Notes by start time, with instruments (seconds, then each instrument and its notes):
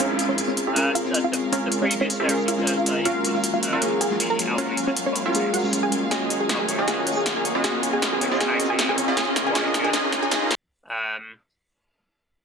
0.00 synth keys G#3 C4 C#4 F4, string section G#3 C#4 A#4 F5, synth pluck C#4 C#5, supersaw synth C#4 F4 G#4 A#4 F5, riser
0.19 closed hi-hat
0.28 synth keys G#3 C4 C#4 F4, synth pluck C#4 C#5
0.38 closed hi-hat
0.47 synth keys G#3 C4 C#4 F4, synth pluck C#4 C#5
0.57 closed hi-hat
0.67 supersaw synth C#4 F4 G#4 A#4 F5
0.75 synth keys G#3 C4 C#4 A#4, closed hi-hat
0.95 synth pluck F4 F5, closed hi-hat
1.04 synth keys G#3 C4 C#4 F4
1.14 closed hi-hat
1.24 synth pluck F4 F5
1.32 synth keys G#3 C4 C#4 F4, closed hi-hat
1.52 synth keys G#3 C4 C#4 F4, synth pluck C#4 C#5, supersaw synth C#4 F4 G#4 A#4 F5, closed hi-hat
1.72 closed hi-hat
1.81 synth keys G#3 C4 C#4 F4, synth pluck C#4 C#5
1.91 closed hi-hat
2.00 synth keys G#3 C4 C#4 F4, synth pluck C#4 C#5
2.10 closed hi-hat
2.20 supersaw synth C#4 F4 G#4 A#4 F5
2.28 synth keys G#3 C4 C#4 A#4, closed hi-hat
2.48 synth pluck F4 F5, closed hi-hat
2.57 synth keys G#3 C4 C#4 F4
2.67 closed hi-hat
2.77 synth pluck F4 F5
2.85 synth keys G#3 C4 C#4 F4, closed hi-hat
3.04 string section F#3, synth keys G#3 A#3 C#4 F4, supersaw synth C#4 F4 F#4 A#4 F5, synth pluck F4 F5, closed hi-hat
3.25 closed hi-hat
3.34 synth keys G#3 A#3 C#4 F4, synth pluck F4 F5
3.44 closed hi-hat
3.53 synth keys G#3 A#3 C#4 F4, synth pluck F4 F5
3.63 closed hi-hat
3.73 supersaw synth C#4 F4 F#4 A#4 F5
3.81 synth keys G#3 A#3 C#4 G#4, closed hi-hat
4.01 synth pluck G#4 G#5, closed hi-hat
4.10 synth keys G#3 A#3 C#4 F4
4.20 closed hi-hat
4.30 synth pluck A#4 A#5
4.38 synth keys G#3 A#3 C#4 F4, closed hi-hat
4.58 synth pluck C#4 C#5, supersaw synth C#4 F4 F#4 A#4 F5, synth keys F4, closed hi-hat
4.77 closed hi-hat
4.86 synth keys G#3 A#3 C#4 F4, synth pluck C#4 C#5
4.97 closed hi-hat
5.06 synth keys G#3 A#3 C#4 F4, synth pluck C#4 C#5
5.16 closed hi-hat
5.26 supersaw synth C#4 F4 F#4 A#4 F5
5.34 synth keys G#3 A#3 C#4 G#4, closed hi-hat
5.54 synth pluck F#4 F#5, closed hi-hat
5.63 synth keys G#3 A#3 C#4 F4
5.73 closed hi-hat
5.83 synth pluck G#4 G#5
5.91 synth keys G#3 A#3 C#4 F4, closed hi-hat
6.11 string section D#3 C#4 G#4, supersaw synth C#4 F4 F#4 G#4 D#5, harp G#4, synth pluck G#4 G#5, snare, closed hi-hat
6.21 harp A#4
6.30 harp C#5, closed hi-hat
6.40 synth pluck G#4 G#5, harp D#5
6.49 harp G#4, snare, closed hi-hat
6.59 synth pluck G#4 G#5, harp A#4
6.68 harp C#5, closed hi-hat
6.78 supersaw synth C#4 F4 F#4 G#4 D#5, harp D#5
6.88 supersaw synth C#4 F4 F#4 G#4 D#5, synth pluck G#4 G#5, snare, closed hi-hat
6.98 harp A#4
7.07 harp C#5, closed hi-hat
7.17 synth pluck G#4 G#5, harp D#5
7.26 harp G#4, snare, closed hi-hat
7.36 synth pluck G#4 G#5, harp A#4
7.45 harp C#5, closed hi-hat
7.55 supersaw synth C#4 F4 F#4 G#4 D#5, harp D#5
7.64 supersaw synth C#4 F4 F#4 G#4 D#5, synth pluck G#4 G#5, snare, closed hi-hat
7.74 harp A#4
7.83 harp C#5, closed hi-hat
7.93 synth pluck G#4 G#5, harp D#5
8.02 harp G#4, snare, closed hi-hat
8.12 synth pluck G#4 G#5, harp A#4
8.21 harp C#5, closed hi-hat
8.31 supersaw synth C#4 F4 F#4 G#4 D#5, harp D#5
8.40 supersaw synth C#4 F4 F#4 G#4 D#5, synth pluck G#4 G#5, snare, closed hi-hat
8.51 harp A#4
8.59 harp C#5, closed hi-hat
8.70 synth pluck G#4 G#5, harp D#5
8.79 harp G#4, snare, closed hi-hat
8.89 synth pluck G#4 G#5, harp A#4
8.98 harp C#5, closed hi-hat
9.08 supersaw synth C#4 F4 F#4 G#4 D#5, harp D#5
9.17 supersaw synth C#4 F4 G#4 D#5, string section F4 C6, synth pluck G#4 G#5, snare, closed hi-hat
9.27 harp A#4
9.36 harp C#5, snare, closed hi-hat
9.46 synth pluck G#4 G#5, harp D#5
9.55 supersaw synth C#4 F4 G#4 D#5, harp G#4, synth pluck G#4 G#5, snare, closed hi-hat
9.65 harp A#4
9.74 harp C#5, snare, closed hi-hat
9.84 synth pluck G#4 G#5, harp D#5
9.93 supersaw synth C#4 F4 G#4 D#5, harp G#4, synth pluck G#4 G#5, snare, closed hi-hat
10.03 harp A#4
10.12 harp C#5, snare, closed hi-hat
10.22 synth pluck G#4 G#5, harp D#5
10.31 supersaw synth C#4 F4 G#4 D#5, synth pluck G#4 G#5, harp G#4, snare, closed hi-hat
10.42 harp A#4
10.51 harp C#5, snare, closed hi-hat